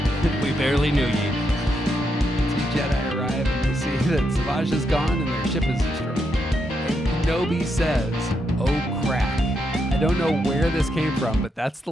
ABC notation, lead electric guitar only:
X:1
M:4/4
L:1/16
Q:1/4=167
K:Cm
V:1 name="Lead electric guitar"
[Dd]3 [Ee]4 [Dd]3 [Ee]4 [Dd]2 | [Dd]12 z4 | z2 G2 B2 c2 c4 z2 G2 | F4 G2 B2 c4 z2 f2 |
e6 c2 e2 c2 B4- | B2 B12 z2 | g2 f2 g2 g2 f2 g2 g2 f2 | g2 g2 f2 g2 c'4 z4 |]